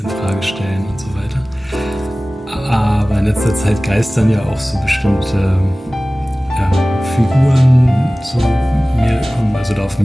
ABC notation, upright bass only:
X:1
M:4/4
L:1/8
Q:"Swing" 1/4=72
K:F
V:1 name="Upright bass" clef=bass
z2 C,,3 z C,,2- | C,, z C,,3 z C,,2 | F,,2- (3F,, G,, E,, C,,2 B,,,2 |]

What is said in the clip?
in Frage stellen und so weiter. Aber in letzter Zeit geistern ja auch so bestimmte ähm, Figuren so mir kommen, also laufen